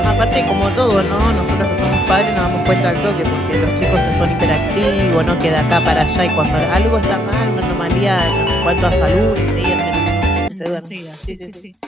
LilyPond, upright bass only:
\new Staff \with { instrumentName = "Upright bass" } { \clef bass \time 4/4 \key d \mixolydian \tempo 4 = 206 g,,4 e,4 g,4 e,4 | d,4 fis,4 c,8 fis,8 d,4 | a,4 b,4 d4 fis,,4 | g,,4 b,,4 f,,8 b,,8 g,,4 |
d,4 b,4 d4 b,4 | d,4 fis,4 c,8 fis,8 d,4 | a,4 b,4 d4 b,4 | a,,4 cis,4 g,,8 cis,8 fis,,4 |
g,,4 e,4 g,4 e,4 | }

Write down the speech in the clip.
o- Aparte, como todo, ¿no? Nosotros que somos padres nos damos cuenta al toque, porque los chicos se son hiperactivos, ¿no? Que de acá para allá, y cuando algo está mal, una anomalía en cuanto a salud, enseguida se nota. Enseguida, sí, sí, sí.